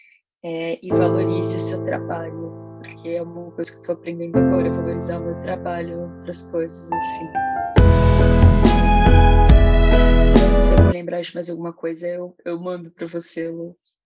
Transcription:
0.90 4.31 A2 soft
0.90 4.31 E3 soft
0.90 4.30 A3 soft
0.90 4.30 E4 soft
0.90 4.31 G4 soft
0.90 4.32 C5 soft
4.34 7.74 F2 soft
4.34 7.74 C3 soft
4.34 7.73 A3 soft
4.34 7.74 C4 soft
4.34 7.74 F4 soft
4.34 7.75 C5 soft
6.92 7.33 A5 soft
7.35 7.55 G5 medium
7.56 7.97 F5 soft
7.76 9.03 E1 medium
7.76 9.02 B2 medium
7.76 10.92 B2 medium
7.76 10.92 E3 medium
7.76 8.17 G#3 medium
7.76 10.92 G#3 medium
7.76 8.18 B3 medium
7.76 8.18 E4 medium
7.76 10.92 E4 medium
7.76 10.92 G#4 medium
7.76 8.19 B4 loud
7.76 kick medium
7.76 floor tom medium
7.76 crash medium
8.19 8.60 G#3 medium
8.19 8.61 B3 medium
8.19 8.61 E4 medium
8.19 8.61 B4 medium
8.42 floor tom medium
8.62 9.04 G#3 medium
8.62 9.04 B3 medium
8.62 9.04 E4 medium
8.62 9.04 G#4 medium
8.62 9.45 G#5 loud
8.62 snare medium
9.05 10.74 E1 medium
9.05 9.47 G#3 medium
9.05 9.47 B3 medium
9.05 9.47 E4 medium
9.05 9.47 B4 medium
9.05 floor tom medium
9.49 9.90 G#3 medium
9.49 9.90 B3 medium
9.49 9.90 E4 medium
9.49 9.90 D5 medium
9.49 10.31 E5 medium
9.49 kick medium
9.49 floor tom medium
9.91 10.32 G#3 medium
9.91 10.33 B3 medium
9.91 10.33 E4 medium
9.91 10.33 B4 medium
10.34 10.75 G#3 medium
10.34 10.76 B3 medium
10.34 10.76 E4 medium
10.34 10.76 G#4 medium
10.34 10.92 D5 medium
10.34 snare loud
10.77 10.92 G#3 medium
10.77 10.92 B3 medium
10.77 10.92 E4 medium
10.77 10.92 B4 medium
10.77 floor tom medium

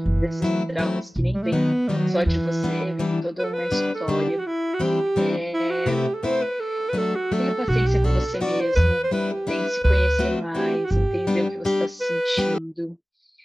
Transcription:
0.00 0.99 E3 medium
0.05 0.18 F#1 medium
0.42 0.61 F#3 medium
0.42 0.62 A3 soft
0.42 0.62 C4 soft
0.42 0.62 E4 medium
0.78 0.98 F#3 medium
0.78 0.98 A3 soft
0.78 0.98 C4 medium
0.78 0.99 E4 medium
1.16 1.28 B1 medium
1.34 1.44 G3 medium
1.43 1.54 A3 medium
1.52 1.71 D#3 soft
1.52 1.72 F#3 medium
1.52 1.89 B3 loud
1.52 1.71 B3 medium
1.52 1.71 D#4 medium
1.88 2.08 D#3 soft
1.88 2.08 F#3 soft
1.88 1.99 G3 medium
1.88 2.08 B3 soft
1.88 2.08 D#4 soft
1.98 2.25 F#3 medium
2.25 2.38 E2 medium
2.25 3.14 E3 medium
2.63 2.82 E3 medium
2.63 2.82 G3 soft
2.63 2.82 B3 medium
2.63 2.82 D4 medium
2.99 3.18 E3 medium
2.99 3.19 G3 medium
2.99 3.19 B3 soft
2.99 3.19 D4 medium
3.39 3.45 B4 medium
3.44 3.55 A4 medium
3.54 3.93 B4 medium
3.71 3.90 D3 medium
3.71 3.91 G3 soft
3.71 3.91 B3 medium
3.71 3.91 D4 medium
3.95 4.12 A4 medium
4.08 4.27 D3 soft
4.08 4.27 G3 soft
4.08 4.27 B3 soft
4.08 4.27 D4 medium
4.08 4.41 G4 medium
4.39 4.48 F#4 medium
4.47 4.75 E4 medium
4.74 4.84 F#4 medium
4.79 4.98 E3 medium
4.79 4.99 G3 soft
4.79 4.99 C4 soft
4.79 4.99 D4 medium
4.79 5.36 G4 medium
5.16 5.34 E3 medium
5.16 5.35 G3 medium
5.16 5.35 C4 soft
5.16 5.35 D4 medium
5.53 5.71 E4 medium
5.70 5.90 F#4 medium
5.86 6.05 C3 medium
5.86 6.06 A3 medium
5.86 6.05 B3 soft
5.86 6.06 C4 medium
5.86 6.06 E4 medium
5.86 6.16 G4 medium
6.14 6.26 A4 medium
6.23 6.42 C3 medium
6.23 6.42 A3 soft
6.23 6.42 B3 soft
6.23 6.42 C4 soft
6.23 6.42 E4 medium
6.23 6.43 C5 medium
6.42 6.61 B4 medium
6.60 6.90 A4 loud
6.89 6.99 B4 medium
6.93 7.13 F#3 medium
6.93 7.13 A3 soft
6.93 7.13 D4 soft
6.93 7.14 F#4 medium
6.98 7.17 A4 medium
7.16 7.35 F#4 medium
7.31 7.51 F#3 soft
7.31 7.51 A3 soft
7.31 7.51 D4 soft
7.31 7.51 F#4 medium
7.31 7.70 A4 medium
7.68 8.15 B1 medium
7.68 7.88 F#4 medium
7.87 8.07 G4 medium
8.04 8.23 F#3 medium
8.04 8.23 B3 medium
8.04 8.23 D4 medium
8.04 8.23 F#4 medium
8.04 8.35 A4 medium
8.34 8.43 B4 medium
8.40 8.59 F#3 soft
8.40 8.59 B3 soft
8.40 8.59 D4 soft
8.40 8.60 F#4 medium
8.40 8.62 D5 medium
8.60 8.75 C5 medium
8.76 8.89 E2 medium
8.76 9.01 B4 loud
9.04 9.12 C5 loud
9.11 9.31 G3 medium
9.11 9.31 B3 soft
9.11 9.31 D4 medium
9.11 9.31 E4 medium
9.11 9.34 B4 medium
9.32 9.51 G4 medium
9.47 9.66 G3 medium
9.47 9.67 B3 soft
9.47 9.66 D4 soft
9.47 9.67 E4 soft
9.47 9.83 B4 medium
9.84 10.31 D2 medium
9.84 10.35 B4 loud
10.19 10.38 A3 medium
10.19 10.38 C4 medium
10.19 10.38 D4 medium
10.19 10.39 F#4 medium
10.54 10.74 A3 soft
10.54 10.74 C4 soft
10.54 10.74 D4 soft
10.54 10.74 F#4 soft
10.54 10.86 G4 medium
10.85 10.92 F#4 medium
10.91 11.03 G1 medium
10.91 11.64 G4 medium
11.27 11.47 G3 medium
11.27 11.47 B3 medium
11.27 11.47 D4 medium
11.27 11.47 G4 medium
11.65 11.84 G3 medium
11.65 11.84 B3 soft
11.65 11.84 D4 soft
11.65 11.84 G4 medium
12.01 12.56 B4 medium
12.37 12.56 G3 medium
12.37 12.57 B3 soft
12.37 12.57 D4 medium
12.37 12.57 G4 medium
12.55 12.58 A4 medium

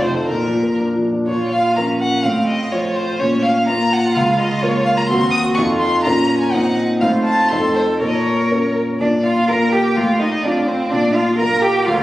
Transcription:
0.00 0.27 F2 medium
0.00 0.22 F3 soft
0.00 0.28 C5 medium
0.05 0.13 C3 soft
0.13 0.27 D#4 soft
0.13 0.27 A4 soft
0.28 1.25 A#2 medium
0.28 0.78 A#2 medium
0.28 0.77 A#4 medium
0.46 0.72 F3 soft
0.63 0.89 A#4 soft
0.80 1.05 D4 soft
0.96 1.22 F3 soft
1.13 1.28 D4 soft
1.27 1.75 A#2 soft
1.27 1.80 F4 medium
1.27 1.50 C#5 medium
1.51 1.76 F5 medium
1.77 2.21 F3 soft
1.77 2.27 C#4 soft
1.77 2.21 F4 soft
1.77 2.21 A#4 soft
1.77 1.85 A#5 medium
2.00 2.25 F#5 medium
2.23 2.72 A2 soft
2.23 2.73 C4 soft
2.23 2.47 F5 medium
2.47 2.73 D#5 medium
2.72 3.17 F3 soft
2.72 3.20 F4 medium
2.72 3.17 F4 soft
2.72 3.18 C5 soft
2.72 2.98 C#5 medium
2.96 3.21 C5 medium
3.19 3.67 A#2 soft
3.19 3.70 C#4 medium
3.19 3.44 C#5 medium
3.43 3.67 F5 medium
3.67 4.12 A#3 soft
3.67 5.09 F4 medium
3.67 4.13 F4 soft
3.67 4.13 A#4 soft
3.67 3.94 A#5 medium
3.93 4.17 F#5 medium
4.15 4.62 C#2 medium
4.15 4.41 F5 medium
4.39 4.64 D#5 medium
4.62 5.07 A#3 soft
4.62 5.07 F4 soft
4.62 5.07 A#4 soft
4.62 4.85 C#5 medium
4.85 4.90 F5 medium
4.97 5.02 A#5 medium
5.08 5.57 D#2 medium
5.08 5.54 C4 soft
5.08 5.60 F#4 medium
5.08 5.54 F#4 soft
5.08 5.54 A#4 soft
5.08 5.30 C6 medium
5.31 5.39 D#6 medium
5.54 6.02 D#4 soft
5.54 5.62 C#6 medium
5.58 6.04 F2 medium
5.58 6.08 F4 medium
5.58 6.02 F4 soft
5.58 6.02 A4 soft
5.79 6.03 C6 medium
6.03 6.53 A#2 medium
6.03 6.50 C#4 soft
6.03 6.56 C#4 medium
6.03 6.50 F4 soft
6.03 6.50 A#4 soft
6.03 6.40 A#5 medium
6.41 6.54 G#5 medium
6.52 7.01 A#2 medium
6.52 6.98 C4 soft
6.52 6.98 D#4 soft
6.52 7.02 D#4 medium
6.52 6.99 C5 soft
6.52 6.77 F#5 medium
7.01 7.49 A2 medium
7.01 7.47 C4 soft
7.01 7.47 D#4 soft
7.01 7.53 F4 medium
7.01 7.48 C5 soft
7.01 7.09 F5 medium
7.25 7.51 A5 medium
7.49 7.99 F2 soft
7.49 7.97 C4 soft
7.49 7.97 D#4 soft
7.49 7.99 A4 medium
7.49 7.97 A4 soft
7.49 7.75 C6 medium
7.76 7.84 C5 medium
8.00 8.49 A#2 soft
8.00 8.73 A#4 medium
8.00 8.09 C#5 medium
8.08 8.17 D#5 soft
8.15 8.75 C#5 medium
8.51 8.96 A#3 soft
8.51 8.97 C#4 soft
8.51 8.97 A#4 soft
8.99 9.47 A#2 soft
8.99 9.09 D4 medium
8.99 9.25 D5 soft
9.24 9.50 F4 medium
9.24 9.50 F5 soft
9.48 9.93 A#3 soft
9.48 9.93 F4 soft
9.48 9.74 A#4 medium
9.48 9.93 A#4 soft
9.48 9.71 A#5 medium
9.72 9.98 G4 medium
9.72 9.99 G5 medium
9.96 10.43 A2 medium
9.96 10.21 F4 medium
9.96 10.20 F5 soft
10.20 10.45 D#4 medium
10.20 10.45 D#5 soft
10.43 10.88 C4 soft
10.43 10.67 D4 medium
10.43 10.88 F4 soft
10.43 10.69 D5 medium
10.43 10.88 F5 soft
10.67 10.92 C4 medium
10.67 10.91 C5 medium
10.91 11.38 A#2 medium
10.91 11.16 D4 medium
10.91 11.14 D5 medium
11.15 11.39 F4 medium
11.15 11.23 F5 medium
11.38 11.83 A#3 soft
11.38 11.83 F4 soft
11.38 11.64 A#4 medium
11.38 11.83 F5 soft
11.38 11.61 A#5 medium
11.62 11.87 G4 medium
11.62 11.87 G5 medium
11.85 12.02 D2 medium
11.85 12.02 F4 medium
11.85 12.02 F5 medium

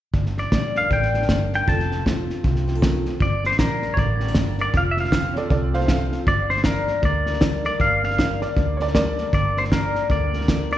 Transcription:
0.14 0.46 G1 medium
0.14 1.67 G2 medium
0.14 kick medium
0.14 snare soft
0.26 snare soft
0.38 0.78 D5 medium
0.38 snare soft
0.52 0.85 A#1 medium
0.52 1.65 G3 medium
0.52 kick medium
0.52 snare medium
0.52 hi-hat pedal medium
0.75 1.68 A#3 soft
0.75 0.92 F5 medium
0.75 snare soft
0.90 1.23 A1 medium
0.90 1.29 D3 medium
0.90 1.28 G5 medium
0.90 kick medium
0.90 snare soft
1.02 snare soft
1.14 1.68 D4 medium
1.14 snare soft
1.22 snare soft
1.29 1.62 G1 medium
1.29 1.53 D3 medium
1.29 kick medium
1.29 snare medium
1.29 hi-hat pedal medium
1.53 1.68 D#3 medium
1.53 1.69 G5 medium
1.53 snare soft
1.67 2.31 F1 medium
1.67 3.05 F3 medium
1.67 2.05 C4 medium
1.67 2.29 F4 medium
1.67 2.67 A4 medium
1.67 2.04 A5 medium
1.67 kick loud
1.67 snare soft
1.80 snare soft
1.92 snare soft
2.06 3.19 C4 medium
2.06 kick medium
2.06 snare medium
2.06 hi-hat pedal medium
2.30 3.20 F4 soft
2.30 snare soft
2.44 3.08 C2 medium
2.44 2.83 C3 medium
2.44 kick medium
2.44 snare soft
2.56 snare soft
2.68 2.75 G4 medium
2.68 snare soft
2.75 3.21 A4 medium
2.82 3.06 D#3 medium
2.82 kick medium
2.82 snare medium
2.82 hi-hat pedal medium
3.06 3.21 F3 medium
3.06 snare soft
3.20 3.53 G1 medium
3.20 4.74 G2 medium
3.20 3.43 D5 medium
3.20 kick medium
3.20 snare soft
3.44 3.59 C5 medium
3.44 snare soft
3.51 snare soft
3.59 3.91 A#1 medium
3.59 4.72 G3 medium
3.59 4.74 A#3 medium
3.59 3.93 A#4 medium
3.59 kick medium
3.59 snare medium
3.59 hi-hat pedal medium
3.82 snare soft
3.94 4.30 A1 medium
3.94 4.35 D3 medium
3.94 3.98 C#5 medium
3.94 kick loud
3.94 snare soft
3.98 4.56 D5 medium
4.20 4.28 G4 medium
4.20 snare soft
4.27 4.74 A#4 soft
4.27 snare soft
4.34 4.68 G1 medium
4.34 4.59 D3 medium
4.34 kick medium
4.34 snare loud
4.34 hi-hat pedal medium
4.58 4.74 D#3 medium
4.58 4.76 D5 medium
4.58 snare soft
4.73 5.38 F1 medium
4.73 6.28 F3 medium
4.73 4.82 F5 loud
4.73 kick loud
4.73 snare soft
4.91 4.99 E5 medium
4.97 5.35 F5 medium
4.97 snare soft
5.05 snare soft
5.12 5.87 C4 medium
5.12 6.12 F4 medium
5.12 kick medium
5.12 snare loud
5.12 hi-hat pedal medium
5.34 5.49 A4 medium
5.34 5.36 C#5 medium
5.34 5.49 D5 medium
5.34 snare soft
5.50 6.14 C2 medium
5.50 6.27 C3 medium
5.50 5.72 A4 medium
5.50 5.74 D5 medium
5.50 kick medium
5.50 snare soft
5.74 5.88 A4 medium
5.74 5.88 C5 medium
5.74 5.89 F5 medium
5.74 snare soft
5.81 snare soft
5.86 6.25 C4 medium
5.86 6.26 A4 medium
5.86 5.89 E5 medium
5.86 kick medium
5.86 snare medium
5.86 hi-hat pedal medium
5.90 6.20 F5 medium
6.12 6.26 F4 medium
6.12 snare soft
6.26 6.91 G1 medium
6.26 7.80 G2 medium
6.26 6.49 D5 medium
6.26 kick loud
6.26 snare soft
6.50 6.64 C5 medium
6.50 snare soft
6.57 snare soft
6.64 7.42 G3 medium
6.64 7.66 A#3 medium
6.64 7.05 A#4 medium
6.64 kick medium
6.64 snare loud
6.64 hi-hat pedal medium
6.88 snare soft
7.02 7.67 D2 medium
7.02 7.78 D3 medium
7.02 7.65 D5 medium
7.02 kick medium
7.02 snare soft
7.26 8.80 A#4 medium
7.26 snare soft
7.33 snare soft
7.41 8.19 G3 medium
7.41 8.95 D4 medium
7.41 kick medium
7.41 snare loud
7.41 hi-hat pedal medium
7.64 8.20 A#3 medium
7.64 7.81 D5 medium
7.64 snare soft
7.79 8.44 G1 medium
7.79 9.33 G2 medium
7.79 8.02 F5 loud
7.79 kick loud
7.79 snare soft
8.04 8.40 F5 medium
8.04 snare soft
8.11 snare soft
8.19 8.94 G3 medium
8.19 9.19 A#3 soft
8.19 kick medium
8.19 snare medium
8.19 hi-hat pedal medium
8.42 8.79 D5 medium
8.42 snare soft
8.57 9.21 D2 medium
8.57 9.32 D3 medium
8.57 kick medium
8.57 snare soft
8.77 9.32 A#4 medium
8.77 8.79 C#5 medium
8.77 snare soft
8.82 8.94 D5 medium
8.88 snare soft
8.95 9.32 G3 medium
8.95 10.77 D4 medium
8.95 9.24 A#4 medium
8.95 9.25 D5 medium
8.95 kick medium
8.95 snare loud
8.95 hi-hat pedal medium
9.18 9.72 A#3 soft
9.18 snare soft
9.33 9.97 G1 medium
9.33 9.58 D5 medium
9.33 kick medium
9.33 snare soft
9.57 9.63 C5 medium
9.57 snare soft
9.64 snare soft
9.72 10.77 G3 medium
9.72 10.77 A#3 medium
9.72 10.08 A#4 medium
9.72 kick medium
9.72 snare medium
9.72 hi-hat pedal medium
9.95 snare soft
10.09 10.74 D2 medium
10.09 10.47 D3 medium
10.09 10.71 D5 medium
10.09 kick medium
10.09 snare soft
10.33 10.77 A#4 medium
10.33 snare soft
10.41 snare soft
10.48 10.71 D3 medium
10.48 kick medium
10.48 snare loud
10.48 hi-hat pedal medium
10.71 10.77 D#3 medium
10.71 10.77 D5 medium
10.71 snare soft

